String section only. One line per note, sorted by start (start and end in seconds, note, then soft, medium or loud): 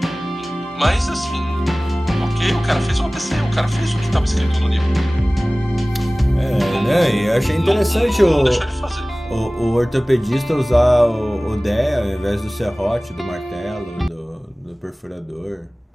0.00 0.80 F4 medium
0.00 0.80 D5 medium
0.00 0.80 C6 medium
0.84 7.38 G4 medium
0.84 4.10 F5 medium
0.84 7.38 C6 medium
4.13 7.39 G5 medium
7.42 13.96 F4 medium
7.42 13.96 D5 medium
7.42 10.68 C6 medium
10.71 13.96 D6 medium
13.99 14.08 G4 medium
13.99 14.08 F5 medium
13.99 14.08 C6 medium